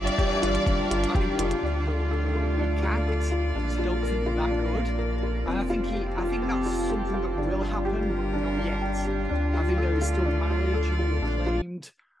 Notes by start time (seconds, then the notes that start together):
Already playing: G3 C4 D4 F4 G4 D5
0.00 F4
0.07 closed hi-hat
0.18 G4 A#4, kick, closed hi-hat
0.42 G1 F4, closed hi-hat
0.55 closed hi-hat
0.66 D4, kick, closed hi-hat
0.90 G1 F4, closed hi-hat
1.04 closed hi-hat
1.15 G4, kick, closed hi-hat
1.38 F1 F4, closed hi-hat
1.51 closed hi-hat
1.61 D2 D3 D4
1.82 A3
1.87 F4
1.96 D5
2.11 A4
2.35 F4
2.59 D4
2.83 F4
3.07 A4
3.32 F4
3.54 A#1 A#2 D4
3.63 A#3
3.79 F4
4.03 A#4
4.26 F4
4.50 D4
4.75 F4
4.98 A#4
5.22 F4
5.45 F1 F3 C4
5.59 C4
5.70 F4 G4
5.94 G4
6.00 A4
6.18 F4
6.42 C4
6.66 F4
6.90 G4
7.14 F4
7.37 G1 G3 D4
7.43 F4
7.54 D4
7.61 F4
7.85 G4
7.96 A#4
8.10 F4
8.33 D4
8.57 D4
8.81 G5
9.05 G4
9.29 D2 D3 D4
9.52 A3 F4 D5
9.77 A4
10.02 F4
10.26 D4
10.50 F4
10.74 A4
10.99 F4
11.22 A#1 A#2 D4
11.46 A#3 F4